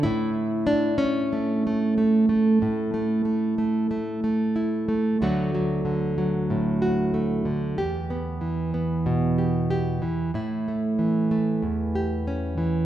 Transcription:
0, 0, Header, 1, 2, 480
1, 0, Start_track
1, 0, Key_signature, 2, "major"
1, 0, Tempo, 644468
1, 39, Time_signature, 4, 2, 24, 8
1, 5799, Tempo, 638978
1, 9603, End_track
2, 0, Start_track
2, 0, Title_t, "Nylon-string guitar"
2, 0, Program_c, 0, 24
2, 24, Note_on_c, 0, 64, 110
2, 36, Note_on_c, 0, 45, 77
2, 496, Note_on_c, 0, 62, 94
2, 727, Note_off_c, 0, 64, 0
2, 730, Note_on_c, 0, 61, 93
2, 745, Note_off_c, 0, 62, 0
2, 988, Note_on_c, 0, 57, 48
2, 1239, Note_off_c, 0, 57, 0
2, 1242, Note_on_c, 0, 57, 52
2, 1470, Note_off_c, 0, 57, 0
2, 1473, Note_on_c, 0, 57, 46
2, 1704, Note_off_c, 0, 57, 0
2, 1707, Note_on_c, 0, 57, 63
2, 1943, Note_off_c, 0, 45, 0
2, 1952, Note_on_c, 0, 45, 72
2, 2186, Note_off_c, 0, 57, 0
2, 2189, Note_on_c, 0, 57, 46
2, 2413, Note_off_c, 0, 57, 0
2, 2422, Note_on_c, 0, 57, 48
2, 2660, Note_off_c, 0, 57, 0
2, 2669, Note_on_c, 0, 57, 47
2, 2902, Note_off_c, 0, 57, 0
2, 2911, Note_on_c, 0, 57, 44
2, 3148, Note_off_c, 0, 57, 0
2, 3157, Note_on_c, 0, 57, 49
2, 3391, Note_off_c, 0, 61, 0
2, 3394, Note_on_c, 0, 64, 52
2, 3629, Note_off_c, 0, 57, 0
2, 3638, Note_on_c, 0, 57, 57
2, 3850, Note_off_c, 0, 57, 0
2, 3850, Note_off_c, 0, 64, 0
2, 3878, Note_on_c, 0, 38, 57
2, 3880, Note_off_c, 0, 45, 0
2, 3886, Note_on_c, 0, 50, 57
2, 3890, Note_on_c, 0, 54, 55
2, 3892, Note_on_c, 0, 57, 53
2, 3899, Note_on_c, 0, 66, 57
2, 4122, Note_off_c, 0, 54, 0
2, 4131, Note_on_c, 0, 54, 49
2, 4349, Note_off_c, 0, 50, 0
2, 4358, Note_on_c, 0, 50, 53
2, 4594, Note_off_c, 0, 54, 0
2, 4602, Note_on_c, 0, 54, 51
2, 4843, Note_on_c, 0, 45, 53
2, 5070, Note_off_c, 0, 66, 0
2, 5079, Note_on_c, 0, 66, 56
2, 5309, Note_off_c, 0, 57, 0
2, 5318, Note_on_c, 0, 57, 59
2, 5542, Note_off_c, 0, 50, 0
2, 5551, Note_on_c, 0, 50, 56
2, 5562, Note_off_c, 0, 45, 0
2, 5771, Note_off_c, 0, 66, 0
2, 5792, Note_off_c, 0, 38, 0
2, 5795, Note_on_c, 0, 40, 64
2, 5795, Note_on_c, 0, 67, 60
2, 5796, Note_off_c, 0, 50, 0
2, 5799, Note_off_c, 0, 57, 0
2, 5802, Note_off_c, 0, 54, 0
2, 6037, Note_on_c, 0, 59, 46
2, 6269, Note_on_c, 0, 52, 55
2, 6507, Note_off_c, 0, 59, 0
2, 6516, Note_on_c, 0, 59, 51
2, 6757, Note_on_c, 0, 47, 61
2, 6990, Note_off_c, 0, 67, 0
2, 6999, Note_on_c, 0, 67, 54
2, 7231, Note_off_c, 0, 67, 0
2, 7240, Note_on_c, 0, 67, 59
2, 7467, Note_off_c, 0, 52, 0
2, 7476, Note_on_c, 0, 52, 57
2, 7480, Note_off_c, 0, 47, 0
2, 7690, Note_off_c, 0, 59, 0
2, 7691, Note_off_c, 0, 40, 0
2, 7691, Note_off_c, 0, 52, 0
2, 7693, Note_off_c, 0, 67, 0
2, 7720, Note_on_c, 0, 45, 64
2, 7725, Note_on_c, 0, 64, 54
2, 7974, Note_on_c, 0, 57, 46
2, 8204, Note_on_c, 0, 52, 50
2, 8445, Note_off_c, 0, 57, 0
2, 8448, Note_on_c, 0, 57, 53
2, 8681, Note_off_c, 0, 45, 0
2, 8682, Note_on_c, 0, 40, 58
2, 8923, Note_off_c, 0, 64, 0
2, 8930, Note_on_c, 0, 67, 54
2, 9171, Note_on_c, 0, 61, 55
2, 9388, Note_off_c, 0, 52, 0
2, 9397, Note_on_c, 0, 52, 61
2, 9603, Note_off_c, 0, 40, 0
2, 9603, Note_off_c, 0, 52, 0
2, 9603, Note_off_c, 0, 57, 0
2, 9603, Note_off_c, 0, 61, 0
2, 9603, Note_off_c, 0, 67, 0
2, 9603, End_track
0, 0, End_of_file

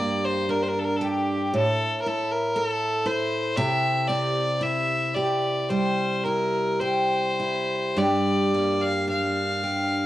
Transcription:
0, 0, Header, 1, 3, 480
1, 0, Start_track
1, 0, Tempo, 1032702
1, 1665, Time_signature, 4, 2, 24, 8
1, 2146, Tempo, 1075269
1, 2626, Tempo, 1119403
1, 4498, End_track
2, 0, Start_track
2, 0, Title_t, "Fiddle"
2, 0, Program_c, 0, 110
2, 0, Note_on_c, 0, 74, 77
2, 114, Note_on_c, 0, 72, 77
2, 121, Note_off_c, 0, 74, 0
2, 231, Note_on_c, 0, 70, 73
2, 238, Note_off_c, 0, 72, 0
2, 290, Note_on_c, 0, 72, 50
2, 297, Note_off_c, 0, 70, 0
2, 316, Note_on_c, 0, 70, 73
2, 323, Note_off_c, 0, 72, 0
2, 366, Note_on_c, 0, 69, 47
2, 373, Note_off_c, 0, 70, 0
2, 391, Note_on_c, 0, 70, 67
2, 398, Note_off_c, 0, 69, 0
2, 447, Note_on_c, 0, 69, 45
2, 454, Note_off_c, 0, 70, 0
2, 486, Note_on_c, 0, 67, 60
2, 493, Note_off_c, 0, 69, 0
2, 720, Note_off_c, 0, 67, 0
2, 728, Note_on_c, 0, 69, 79
2, 917, Note_off_c, 0, 69, 0
2, 937, Note_on_c, 0, 70, 55
2, 964, Note_on_c, 0, 69, 69
2, 971, Note_off_c, 0, 70, 0
2, 1076, Note_on_c, 0, 70, 63
2, 1083, Note_off_c, 0, 69, 0
2, 1190, Note_on_c, 0, 69, 79
2, 1197, Note_off_c, 0, 70, 0
2, 1423, Note_on_c, 0, 72, 70
2, 1430, Note_off_c, 0, 69, 0
2, 1657, Note_on_c, 0, 76, 85
2, 1664, Note_off_c, 0, 72, 0
2, 1897, Note_on_c, 0, 74, 73
2, 1904, Note_off_c, 0, 76, 0
2, 2150, Note_on_c, 0, 76, 73
2, 2156, Note_off_c, 0, 74, 0
2, 2382, Note_on_c, 0, 74, 62
2, 2389, Note_off_c, 0, 76, 0
2, 2627, Note_on_c, 0, 72, 70
2, 2633, Note_off_c, 0, 74, 0
2, 2859, Note_on_c, 0, 70, 66
2, 2865, Note_off_c, 0, 72, 0
2, 3101, Note_on_c, 0, 72, 66
2, 3107, Note_off_c, 0, 70, 0
2, 3606, Note_on_c, 0, 74, 69
2, 3613, Note_off_c, 0, 72, 0
2, 3966, Note_on_c, 0, 77, 77
2, 3972, Note_off_c, 0, 74, 0
2, 4079, Note_off_c, 0, 77, 0
2, 4084, Note_on_c, 0, 77, 72
2, 4498, Note_off_c, 0, 77, 0
2, 4498, End_track
3, 0, Start_track
3, 0, Title_t, "Steel-string acoustic guitar"
3, 0, Program_c, 1, 25
3, 0, Note_on_c, 1, 43, 68
3, 0, Note_on_c, 1, 58, 45
3, 0, Note_on_c, 1, 67, 58
3, 227, Note_on_c, 1, 62, 49
3, 464, Note_off_c, 1, 67, 0
3, 469, Note_on_c, 1, 67, 54
3, 710, Note_off_c, 1, 43, 0
3, 713, Note_on_c, 1, 45, 59
3, 760, Note_off_c, 1, 62, 0
3, 760, Note_off_c, 1, 67, 0
3, 761, Note_off_c, 1, 58, 0
3, 958, Note_on_c, 1, 64, 42
3, 1189, Note_on_c, 1, 69, 54
3, 1419, Note_off_c, 1, 64, 0
3, 1421, Note_on_c, 1, 64, 49
3, 1660, Note_on_c, 1, 48, 67
3, 1663, Note_off_c, 1, 69, 0
3, 1665, Note_on_c, 1, 67, 57
3, 1714, Note_off_c, 1, 45, 0
3, 1902, Note_on_c, 1, 60, 44
3, 2141, Note_off_c, 1, 64, 0
3, 2143, Note_on_c, 1, 64, 47
3, 2388, Note_off_c, 1, 67, 0
3, 2390, Note_on_c, 1, 67, 42
3, 2630, Note_on_c, 1, 55, 44
3, 2862, Note_off_c, 1, 64, 0
3, 2868, Note_on_c, 1, 64, 38
3, 3104, Note_off_c, 1, 67, 0
3, 3105, Note_on_c, 1, 67, 45
3, 3351, Note_off_c, 1, 64, 0
3, 3356, Note_on_c, 1, 64, 40
3, 3594, Note_off_c, 1, 48, 0
3, 3601, Note_on_c, 1, 43, 60
3, 3604, Note_off_c, 1, 67, 0
3, 3605, Note_on_c, 1, 67, 50
3, 3644, Note_off_c, 1, 60, 0
3, 3647, Note_off_c, 1, 64, 0
3, 3849, Note_on_c, 1, 58, 40
3, 4077, Note_on_c, 1, 62, 43
3, 4131, Note_off_c, 1, 55, 0
3, 4312, Note_off_c, 1, 67, 0
3, 4317, Note_on_c, 1, 67, 44
3, 4498, Note_off_c, 1, 43, 0
3, 4498, Note_off_c, 1, 58, 0
3, 4498, Note_off_c, 1, 62, 0
3, 4498, Note_off_c, 1, 67, 0
3, 4498, End_track
0, 0, End_of_file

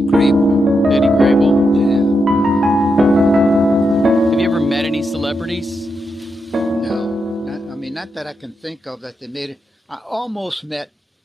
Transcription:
0, 0, Header, 1, 2, 480
1, 0, Start_track
1, 0, Tempo, 712589
1, 808, Time_signature, 4, 2, 24, 8
1, 7455, End_track
2, 0, Start_track
2, 0, Title_t, "Tine electric piano"
2, 0, Program_c, 0, 4
2, 0, Control_c, 0, 64, 127
2, 0, Note_on_c, 0, 56, 86
2, 0, Note_on_c, 0, 61, 80
2, 0, Note_on_c, 0, 63, 79
2, 0, Note_on_c, 0, 64, 83
2, 0, Note_on_c, 0, 70, 95
2, 86, Note_off_c, 0, 56, 0
2, 86, Note_on_c, 0, 56, 90
2, 89, Note_off_c, 0, 63, 0
2, 89, Note_on_c, 0, 63, 86
2, 90, Note_off_c, 0, 61, 0
2, 90, Note_on_c, 0, 61, 80
2, 92, Note_off_c, 0, 64, 0
2, 92, Note_on_c, 0, 64, 84
2, 95, Note_off_c, 0, 70, 0
2, 95, Note_on_c, 0, 70, 98
2, 450, Note_on_c, 0, 73, 66
2, 563, Note_off_c, 0, 73, 0
2, 571, Note_on_c, 0, 75, 75
2, 641, Note_off_c, 0, 56, 0
2, 642, Note_off_c, 0, 61, 0
2, 642, Note_off_c, 0, 63, 0
2, 643, Note_off_c, 0, 64, 0
2, 645, Note_off_c, 0, 70, 0
2, 683, Note_off_c, 0, 75, 0
2, 689, Note_on_c, 0, 76, 65
2, 805, Note_on_c, 0, 56, 88
2, 807, Note_on_c, 0, 61, 82
2, 812, Note_on_c, 0, 64, 84
2, 812, Note_on_c, 0, 66, 79
2, 814, Note_on_c, 0, 71, 101
2, 816, Control_c, 0, 64, 0
2, 916, Note_off_c, 0, 76, 0
2, 933, Control_c, 0, 64, 127
2, 1530, Note_on_c, 0, 83, 72
2, 1544, Note_off_c, 0, 56, 0
2, 1545, Note_off_c, 0, 61, 0
2, 1548, Note_off_c, 0, 64, 0
2, 1548, Note_off_c, 0, 66, 0
2, 1549, Note_off_c, 0, 71, 0
2, 1640, Note_off_c, 0, 83, 0
2, 1648, Note_on_c, 0, 82, 73
2, 1759, Note_off_c, 0, 82, 0
2, 1771, Note_on_c, 0, 80, 78
2, 2008, Note_on_c, 0, 61, 84
2, 2009, Note_on_c, 0, 56, 95
2, 2013, Note_on_c, 0, 64, 79
2, 2013, Note_on_c, 0, 66, 79
2, 2017, Note_on_c, 0, 71, 100
2, 2103, Note_off_c, 0, 80, 0
2, 2131, Note_on_c, 0, 76, 69
2, 2240, Note_off_c, 0, 76, 0
2, 2249, Note_on_c, 0, 76, 73
2, 2561, Note_off_c, 0, 56, 0
2, 2561, Note_off_c, 0, 61, 0
2, 2563, Note_off_c, 0, 64, 0
2, 2563, Note_off_c, 0, 66, 0
2, 2565, Note_off_c, 0, 71, 0
2, 2700, Note_off_c, 0, 76, 0
2, 2722, Note_on_c, 0, 58, 78
2, 2724, Note_on_c, 0, 63, 72
2, 2726, Note_on_c, 0, 64, 77
2, 2729, Note_on_c, 0, 73, 89
2, 2735, Control_c, 0, 64, 0
2, 2842, Control_c, 0, 64, 127
2, 3462, Note_off_c, 0, 58, 0
2, 3463, Note_off_c, 0, 63, 0
2, 3464, Note_off_c, 0, 64, 0
2, 3466, Note_off_c, 0, 73, 0
2, 4401, Note_on_c, 0, 58, 87
2, 4404, Note_on_c, 0, 63, 81
2, 4405, Note_on_c, 0, 64, 76
2, 4409, Note_on_c, 0, 73, 98
2, 4588, Note_off_c, 0, 58, 0
2, 4589, Note_off_c, 0, 63, 0
2, 4590, Note_off_c, 0, 64, 0
2, 4592, Note_off_c, 0, 73, 0
2, 4645, Note_on_c, 0, 56, 84
2, 4649, Note_on_c, 0, 64, 79
2, 4650, Note_on_c, 0, 66, 79
2, 4652, Note_on_c, 0, 71, 93
2, 4655, Control_c, 0, 64, 0
2, 4775, Control_c, 0, 64, 127
2, 5385, Note_off_c, 0, 56, 0
2, 5387, Note_off_c, 0, 64, 0
2, 5387, Note_off_c, 0, 66, 0
2, 5388, Note_off_c, 0, 71, 0
2, 6324, Note_on_c, 0, 56, 76
2, 6329, Note_on_c, 0, 64, 75
2, 6330, Note_on_c, 0, 66, 73
2, 6332, Note_on_c, 0, 71, 83
2, 6510, Note_off_c, 0, 56, 0
2, 6513, Note_off_c, 0, 64, 0
2, 6513, Note_off_c, 0, 66, 0
2, 6514, Note_off_c, 0, 71, 0
2, 6576, Control_c, 0, 64, 0
2, 7455, End_track
0, 0, End_of_file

